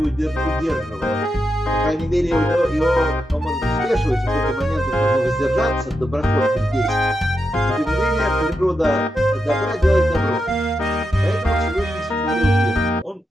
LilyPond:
<<
  \new Staff \with { instrumentName = "Accordion" } { \time 4/4 \key ees \major \tempo 4 = 184 \tuplet 3/2 { r4 ees''8 c''8 ees''8 ees''8 c''8 ees''8 ees''8 c''8 ees''8 aes'8~ } | aes'4. r4. bes'8 c''8 | ees''8 <bes' ees''>4 r4 <a'' bes''>4 ges''8 | aes''8 ges''8 ees''8 bes'8 des''8 c''4.~ |
c''4. r2 c''8 | ees''8 f''8 <ges'' g''>4. bes''8 f''8 ees''8 | <bes' ees''>2 r2 | c''8 ees''8 f''8 ees''8 c''4 bes'8 <a' bes'>8 |
f''4 ees''4 ees''4 f''4 | ees''4 r8 g''2 r8 | }
  \new Staff \with { instrumentName = "Transistor combo organ" } { \time 4/4 \key ees \major r4 <c' ees' g'>8 r4. <bes ees' g'>8 r8 | r4 <c' ees' aes'>8 r4. <c' f' aes'>8 r8 | r4 <c' ees' g'>8 r4. <bes ees' g'>8 r8 | r4 <c' ees' aes'>8 r4. <c' f' aes'>8 r8 |
r4 <c' ees' g'>8 r4. <bes ees' g'>8 r8 | r4 <c' ees' aes'>8 r4. <c' f' aes'>8 r8 | r4 <c' ees' g'>8 r4. <bes ees' g'>8 r8 | r4 <c' ees' aes'>8 r4. <bes ees' g'>8 r8 |
r4 <bes ees' g'>8 r4. <bes ees' g'>8 r8 | r4 <bes ees' bes'>8 r4. <bes ees' g'>8 r8 | }
  \new Staff \with { instrumentName = "Viola" } { \clef bass \time 4/4 \key ees \major r1 | r1 | r1 | r1 |
r1 | r1 | r1 | r1 |
bes4 g4 g4 bes4 | g4 r8 bes2 r8 | }
  \new Staff \with { instrumentName = "Upright bass" } { \clef bass \time 4/4 \key ees \major c,2 ees,4 g,8 r8 | aes,,2 f,,4 aes,,8 r8 | c,2 ees,4 bes,,8 r8 | aes,,2 f,,4 aes,,8 r8 |
c,2 ees,4 g,8 r8 | aes,,2 f,,4 aes,,8 r8 | c,2 ees,4 g,8 r8 | aes,,2 ees,4 g,8 r8 |
ees,2 g,4 ees,4 | ees,2 g,4 f,4 | }
>>